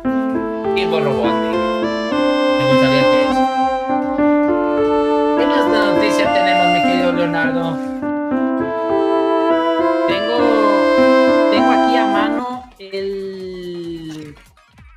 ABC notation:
X:1
M:7/8
L:1/8
Q:1/4=102
K:Gmix
V:1 name="Soprano saxophone"
z A3 B c d | c4 g2 z | z A3 B c2 | f3 z4 |
z A3 B c d | c4 g2 z |]
V:2 name="Grand piano"
C E G2 E F E | D2 C D C2 D | D F A2 E F E | D2 C D C2 D |
C E G2 E F E | D2 C D C2 D |]
V:3 name="Trombone"
A,6- A, | C6- C | D6- D- | D6 z |
E6- E | E6- E |]